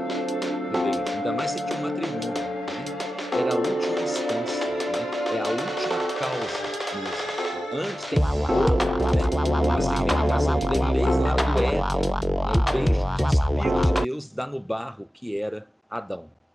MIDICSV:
0, 0, Header, 1, 7, 480
1, 0, Start_track
1, 0, Tempo, 645161
1, 315, Time_signature, 4, 2, 24, 8
1, 10452, End_track
2, 0, Start_track
2, 0, Title_t, "Ambient pad"
2, 0, Program_c, 0, 92
2, 0, Note_on_c, 0, 62, 69
2, 0, Note_on_c, 0, 69, 76
2, 0, Note_on_c, 0, 88, 74
2, 46, Note_on_c, 0, 77, 74
2, 198, Note_off_c, 0, 88, 0
2, 5595, Note_off_c, 0, 69, 0
2, 5596, Note_off_c, 0, 62, 0
2, 5596, Note_off_c, 0, 77, 0
2, 10452, End_track
3, 0, Start_track
3, 0, Title_t, "Tine electric piano"
3, 0, Program_c, 1, 4
3, 0, Note_on_c, 1, 60, 95
3, 0, Note_on_c, 1, 65, 93
3, 0, Note_on_c, 1, 66, 89
3, 0, Note_on_c, 1, 69, 108
3, 530, Note_off_c, 1, 60, 0
3, 530, Note_off_c, 1, 65, 0
3, 530, Note_off_c, 1, 66, 0
3, 530, Note_off_c, 1, 69, 0
3, 552, Note_on_c, 1, 60, 96
3, 552, Note_on_c, 1, 66, 87
3, 553, Note_on_c, 1, 65, 88
3, 553, Note_on_c, 1, 69, 105
3, 682, Note_off_c, 1, 60, 0
3, 682, Note_off_c, 1, 65, 0
3, 682, Note_off_c, 1, 66, 0
3, 682, Note_off_c, 1, 69, 0
3, 2473, Note_on_c, 1, 66, 94
3, 2474, Note_on_c, 1, 60, 99
3, 2474, Note_on_c, 1, 65, 91
3, 2474, Note_on_c, 1, 69, 110
3, 4370, Note_off_c, 1, 60, 0
3, 4370, Note_off_c, 1, 65, 0
3, 4370, Note_off_c, 1, 66, 0
3, 4370, Note_off_c, 1, 69, 0
3, 4394, Note_on_c, 1, 60, 96
3, 4394, Note_on_c, 1, 65, 89
3, 4394, Note_on_c, 1, 66, 88
3, 4394, Note_on_c, 1, 69, 109
3, 4523, Note_off_c, 1, 60, 0
3, 4523, Note_off_c, 1, 65, 0
3, 4523, Note_off_c, 1, 66, 0
3, 4523, Note_off_c, 1, 69, 0
3, 5494, Note_on_c, 1, 69, 88
3, 5495, Note_on_c, 1, 60, 85
3, 5495, Note_on_c, 1, 65, 75
3, 5495, Note_on_c, 1, 66, 76
3, 5661, Note_off_c, 1, 60, 0
3, 5661, Note_off_c, 1, 65, 0
3, 5661, Note_off_c, 1, 66, 0
3, 5661, Note_off_c, 1, 69, 0
3, 6315, Note_on_c, 1, 60, 102
3, 6315, Note_on_c, 1, 65, 94
3, 6315, Note_on_c, 1, 66, 95
3, 6315, Note_on_c, 1, 69, 114
3, 8211, Note_off_c, 1, 60, 0
3, 8211, Note_off_c, 1, 65, 0
3, 8211, Note_off_c, 1, 66, 0
3, 8211, Note_off_c, 1, 69, 0
3, 8233, Note_on_c, 1, 66, 91
3, 8234, Note_on_c, 1, 60, 97
3, 8234, Note_on_c, 1, 65, 89
3, 8234, Note_on_c, 1, 69, 113
3, 8362, Note_off_c, 1, 66, 0
3, 8363, Note_off_c, 1, 60, 0
3, 8363, Note_off_c, 1, 65, 0
3, 8363, Note_off_c, 1, 69, 0
3, 10154, Note_on_c, 1, 60, 101
3, 10154, Note_on_c, 1, 66, 95
3, 10155, Note_on_c, 1, 65, 92
3, 10155, Note_on_c, 1, 69, 115
3, 10452, Note_off_c, 1, 60, 0
3, 10452, Note_off_c, 1, 65, 0
3, 10452, Note_off_c, 1, 66, 0
3, 10452, Note_off_c, 1, 69, 0
3, 10452, End_track
4, 0, Start_track
4, 0, Title_t, "Ambient pad"
4, 0, Program_c, 2, 92
4, 0, Note_on_c, 2, 54, 78
4, 0, Note_on_c, 2, 62, 71
4, 0, Note_on_c, 2, 72, 72
4, 0, Note_on_c, 2, 77, 90
4, 2233, Note_off_c, 2, 77, 0
4, 2237, Note_on_c, 2, 74, 94
4, 5565, Note_off_c, 2, 54, 0
4, 5565, Note_off_c, 2, 62, 0
4, 5565, Note_off_c, 2, 72, 0
4, 5594, Note_off_c, 2, 74, 0
4, 6072, Note_on_c, 2, 48, 82
4, 6073, Note_on_c, 2, 54, 73
4, 6073, Note_on_c, 2, 77, 94
4, 9912, Note_off_c, 2, 77, 0
4, 9913, Note_on_c, 2, 62, 89
4, 10452, Note_off_c, 2, 48, 0
4, 10452, Note_off_c, 2, 54, 0
4, 10452, Note_off_c, 2, 62, 0
4, 10452, End_track
5, 0, Start_track
5, 0, Title_t, "Wobble bass"
5, 0, Program_c, 3, 39
5, 6076, Note_on_c, 3, 38, 96
5, 6299, Note_off_c, 3, 38, 0
5, 6315, Note_on_c, 3, 30, 95
5, 6672, Note_off_c, 3, 30, 0
5, 6695, Note_on_c, 3, 36, 105
5, 6912, Note_off_c, 3, 36, 0
5, 6934, Note_on_c, 3, 38, 96
5, 7259, Note_off_c, 3, 38, 0
5, 7276, Note_on_c, 3, 30, 105
5, 7499, Note_off_c, 3, 30, 0
5, 7517, Note_on_c, 3, 38, 99
5, 7873, Note_off_c, 3, 38, 0
5, 7895, Note_on_c, 3, 30, 101
5, 7979, Note_off_c, 3, 30, 0
5, 7995, Note_on_c, 3, 36, 96
5, 8699, Note_off_c, 3, 36, 0
5, 8716, Note_on_c, 3, 30, 96
5, 9072, Note_off_c, 3, 30, 0
5, 9096, Note_on_c, 3, 30, 95
5, 9793, Note_off_c, 3, 30, 0
5, 9816, Note_on_c, 3, 38, 99
5, 9899, Note_off_c, 3, 38, 0
5, 9914, Note_on_c, 3, 38, 104
5, 10138, Note_off_c, 3, 38, 0
5, 10156, Note_on_c, 3, 30, 95
5, 10452, Note_off_c, 3, 30, 0
5, 10452, End_track
6, 0, Start_track
6, 0, Title_t, "Riser"
6, 0, Program_c, 4, 103
6, 0, Note_on_c, 4, 60, 74
6, 5595, Note_off_c, 4, 60, 0
6, 10452, End_track
7, 0, Start_track
7, 0, Title_t, "Drums"
7, 72, Note_on_c, 9, 38, 78
7, 146, Note_off_c, 9, 38, 0
7, 211, Note_on_c, 9, 42, 58
7, 286, Note_off_c, 9, 42, 0
7, 311, Note_on_c, 9, 38, 82
7, 311, Note_on_c, 9, 42, 51
7, 386, Note_off_c, 9, 38, 0
7, 386, Note_off_c, 9, 42, 0
7, 552, Note_on_c, 9, 38, 85
7, 627, Note_off_c, 9, 38, 0
7, 692, Note_on_c, 9, 42, 57
7, 766, Note_off_c, 9, 42, 0
7, 793, Note_on_c, 9, 38, 83
7, 793, Note_on_c, 9, 42, 49
7, 867, Note_off_c, 9, 38, 0
7, 867, Note_off_c, 9, 42, 0
7, 1033, Note_on_c, 9, 38, 86
7, 1107, Note_off_c, 9, 38, 0
7, 1172, Note_on_c, 9, 42, 63
7, 1246, Note_off_c, 9, 42, 0
7, 1271, Note_on_c, 9, 38, 86
7, 1271, Note_on_c, 9, 42, 50
7, 1346, Note_off_c, 9, 38, 0
7, 1346, Note_off_c, 9, 42, 0
7, 1512, Note_on_c, 9, 38, 89
7, 1587, Note_off_c, 9, 38, 0
7, 1652, Note_on_c, 9, 42, 61
7, 1726, Note_off_c, 9, 42, 0
7, 1753, Note_on_c, 9, 38, 89
7, 1753, Note_on_c, 9, 42, 51
7, 1827, Note_off_c, 9, 38, 0
7, 1827, Note_off_c, 9, 42, 0
7, 1992, Note_on_c, 9, 38, 90
7, 2066, Note_off_c, 9, 38, 0
7, 2131, Note_on_c, 9, 42, 63
7, 2206, Note_off_c, 9, 42, 0
7, 2233, Note_on_c, 9, 38, 95
7, 2233, Note_on_c, 9, 42, 54
7, 2307, Note_off_c, 9, 38, 0
7, 2307, Note_off_c, 9, 42, 0
7, 2371, Note_on_c, 9, 38, 80
7, 2445, Note_off_c, 9, 38, 0
7, 2473, Note_on_c, 9, 38, 97
7, 2547, Note_off_c, 9, 38, 0
7, 2613, Note_on_c, 9, 42, 63
7, 2687, Note_off_c, 9, 42, 0
7, 2712, Note_on_c, 9, 38, 91
7, 2712, Note_on_c, 9, 42, 52
7, 2787, Note_off_c, 9, 38, 0
7, 2787, Note_off_c, 9, 42, 0
7, 2851, Note_on_c, 9, 38, 86
7, 2926, Note_off_c, 9, 38, 0
7, 2953, Note_on_c, 9, 38, 93
7, 3027, Note_off_c, 9, 38, 0
7, 3092, Note_on_c, 9, 38, 81
7, 3092, Note_on_c, 9, 42, 63
7, 3167, Note_off_c, 9, 38, 0
7, 3167, Note_off_c, 9, 42, 0
7, 3193, Note_on_c, 9, 38, 97
7, 3193, Note_on_c, 9, 42, 50
7, 3268, Note_off_c, 9, 38, 0
7, 3268, Note_off_c, 9, 42, 0
7, 3331, Note_on_c, 9, 38, 83
7, 3406, Note_off_c, 9, 38, 0
7, 3432, Note_on_c, 9, 38, 94
7, 3506, Note_off_c, 9, 38, 0
7, 3572, Note_on_c, 9, 38, 86
7, 3572, Note_on_c, 9, 42, 68
7, 3647, Note_off_c, 9, 38, 0
7, 3647, Note_off_c, 9, 42, 0
7, 3673, Note_on_c, 9, 38, 98
7, 3673, Note_on_c, 9, 42, 52
7, 3747, Note_off_c, 9, 38, 0
7, 3747, Note_off_c, 9, 42, 0
7, 3812, Note_on_c, 9, 38, 87
7, 3886, Note_off_c, 9, 38, 0
7, 3913, Note_on_c, 9, 38, 103
7, 3987, Note_off_c, 9, 38, 0
7, 4052, Note_on_c, 9, 38, 84
7, 4052, Note_on_c, 9, 42, 64
7, 4126, Note_off_c, 9, 38, 0
7, 4126, Note_off_c, 9, 42, 0
7, 4153, Note_on_c, 9, 38, 103
7, 4153, Note_on_c, 9, 42, 54
7, 4222, Note_off_c, 9, 38, 0
7, 4222, Note_on_c, 9, 38, 91
7, 4227, Note_off_c, 9, 42, 0
7, 4292, Note_off_c, 9, 38, 0
7, 4292, Note_on_c, 9, 38, 89
7, 4343, Note_off_c, 9, 38, 0
7, 4343, Note_on_c, 9, 38, 88
7, 4394, Note_off_c, 9, 38, 0
7, 4394, Note_on_c, 9, 38, 105
7, 4464, Note_off_c, 9, 38, 0
7, 4464, Note_on_c, 9, 38, 93
7, 4533, Note_off_c, 9, 38, 0
7, 4533, Note_on_c, 9, 38, 85
7, 4533, Note_on_c, 9, 42, 67
7, 4584, Note_off_c, 9, 38, 0
7, 4584, Note_on_c, 9, 38, 85
7, 4608, Note_off_c, 9, 42, 0
7, 4635, Note_off_c, 9, 38, 0
7, 4635, Note_on_c, 9, 38, 106
7, 4635, Note_on_c, 9, 42, 53
7, 4705, Note_off_c, 9, 38, 0
7, 4705, Note_on_c, 9, 38, 95
7, 4709, Note_off_c, 9, 42, 0
7, 4774, Note_off_c, 9, 38, 0
7, 4774, Note_on_c, 9, 38, 96
7, 4825, Note_off_c, 9, 38, 0
7, 4825, Note_on_c, 9, 38, 98
7, 4873, Note_off_c, 9, 38, 0
7, 4873, Note_on_c, 9, 38, 113
7, 4943, Note_off_c, 9, 38, 0
7, 4943, Note_on_c, 9, 38, 98
7, 5013, Note_on_c, 9, 42, 68
7, 5018, Note_off_c, 9, 38, 0
7, 5063, Note_on_c, 9, 38, 87
7, 5087, Note_off_c, 9, 42, 0
7, 5114, Note_off_c, 9, 38, 0
7, 5114, Note_on_c, 9, 38, 106
7, 5114, Note_on_c, 9, 42, 55
7, 5188, Note_off_c, 9, 38, 0
7, 5188, Note_off_c, 9, 42, 0
7, 5251, Note_on_c, 9, 38, 97
7, 5303, Note_off_c, 9, 38, 0
7, 5303, Note_on_c, 9, 38, 94
7, 5354, Note_off_c, 9, 38, 0
7, 5354, Note_on_c, 9, 38, 108
7, 5421, Note_off_c, 9, 38, 0
7, 5421, Note_on_c, 9, 38, 98
7, 5492, Note_off_c, 9, 38, 0
7, 5492, Note_on_c, 9, 38, 92
7, 5542, Note_off_c, 9, 38, 0
7, 5542, Note_on_c, 9, 38, 94
7, 5616, Note_off_c, 9, 38, 0
7, 5833, Note_on_c, 9, 38, 63
7, 5907, Note_off_c, 9, 38, 0
7, 5973, Note_on_c, 9, 38, 71
7, 6047, Note_off_c, 9, 38, 0
7, 6074, Note_on_c, 9, 42, 72
7, 6074, Note_on_c, 9, 49, 104
7, 6075, Note_on_c, 9, 36, 116
7, 6148, Note_off_c, 9, 42, 0
7, 6148, Note_off_c, 9, 49, 0
7, 6150, Note_off_c, 9, 36, 0
7, 6453, Note_on_c, 9, 42, 54
7, 6454, Note_on_c, 9, 36, 105
7, 6527, Note_off_c, 9, 42, 0
7, 6529, Note_off_c, 9, 36, 0
7, 6553, Note_on_c, 9, 39, 126
7, 6553, Note_on_c, 9, 42, 70
7, 6627, Note_off_c, 9, 39, 0
7, 6627, Note_off_c, 9, 42, 0
7, 6693, Note_on_c, 9, 42, 18
7, 6714, Note_off_c, 9, 42, 0
7, 6714, Note_on_c, 9, 42, 22
7, 6759, Note_off_c, 9, 42, 0
7, 6759, Note_on_c, 9, 42, 25
7, 6793, Note_off_c, 9, 42, 0
7, 6793, Note_on_c, 9, 42, 28
7, 6794, Note_on_c, 9, 36, 101
7, 6840, Note_off_c, 9, 42, 0
7, 6840, Note_on_c, 9, 42, 32
7, 6869, Note_off_c, 9, 36, 0
7, 6872, Note_off_c, 9, 42, 0
7, 6872, Note_on_c, 9, 42, 34
7, 6931, Note_off_c, 9, 42, 0
7, 6931, Note_on_c, 9, 42, 53
7, 7006, Note_off_c, 9, 42, 0
7, 7033, Note_on_c, 9, 42, 69
7, 7107, Note_off_c, 9, 42, 0
7, 7172, Note_on_c, 9, 42, 38
7, 7247, Note_off_c, 9, 42, 0
7, 7273, Note_on_c, 9, 37, 38
7, 7347, Note_off_c, 9, 37, 0
7, 7411, Note_on_c, 9, 42, 55
7, 7486, Note_off_c, 9, 42, 0
7, 7512, Note_on_c, 9, 39, 126
7, 7512, Note_on_c, 9, 42, 70
7, 7586, Note_off_c, 9, 39, 0
7, 7586, Note_off_c, 9, 42, 0
7, 7653, Note_on_c, 9, 42, 39
7, 7728, Note_off_c, 9, 42, 0
7, 7892, Note_on_c, 9, 42, 52
7, 7967, Note_off_c, 9, 42, 0
7, 7993, Note_on_c, 9, 42, 72
7, 8067, Note_off_c, 9, 42, 0
7, 8372, Note_on_c, 9, 37, 52
7, 8447, Note_off_c, 9, 37, 0
7, 8473, Note_on_c, 9, 39, 125
7, 8473, Note_on_c, 9, 42, 73
7, 8548, Note_off_c, 9, 39, 0
7, 8548, Note_off_c, 9, 42, 0
7, 8612, Note_on_c, 9, 39, 39
7, 8612, Note_on_c, 9, 42, 40
7, 8686, Note_off_c, 9, 39, 0
7, 8686, Note_off_c, 9, 42, 0
7, 8852, Note_on_c, 9, 42, 52
7, 8927, Note_off_c, 9, 42, 0
7, 8951, Note_on_c, 9, 42, 68
7, 9026, Note_off_c, 9, 42, 0
7, 9091, Note_on_c, 9, 42, 37
7, 9166, Note_off_c, 9, 42, 0
7, 9331, Note_on_c, 9, 42, 57
7, 9334, Note_on_c, 9, 36, 113
7, 9405, Note_off_c, 9, 42, 0
7, 9408, Note_off_c, 9, 36, 0
7, 9432, Note_on_c, 9, 39, 127
7, 9432, Note_on_c, 9, 42, 70
7, 9506, Note_off_c, 9, 39, 0
7, 9506, Note_off_c, 9, 42, 0
7, 9571, Note_on_c, 9, 42, 39
7, 9573, Note_on_c, 9, 36, 121
7, 9646, Note_off_c, 9, 42, 0
7, 9648, Note_off_c, 9, 36, 0
7, 9811, Note_on_c, 9, 37, 39
7, 9811, Note_on_c, 9, 42, 57
7, 9886, Note_off_c, 9, 37, 0
7, 9886, Note_off_c, 9, 42, 0
7, 9913, Note_on_c, 9, 42, 69
7, 9914, Note_on_c, 9, 36, 121
7, 9987, Note_off_c, 9, 42, 0
7, 9989, Note_off_c, 9, 36, 0
7, 10291, Note_on_c, 9, 42, 55
7, 10294, Note_on_c, 9, 36, 114
7, 10365, Note_off_c, 9, 42, 0
7, 10368, Note_off_c, 9, 36, 0
7, 10391, Note_on_c, 9, 39, 124
7, 10391, Note_on_c, 9, 42, 70
7, 10452, Note_off_c, 9, 39, 0
7, 10452, Note_off_c, 9, 42, 0
7, 10452, End_track
0, 0, End_of_file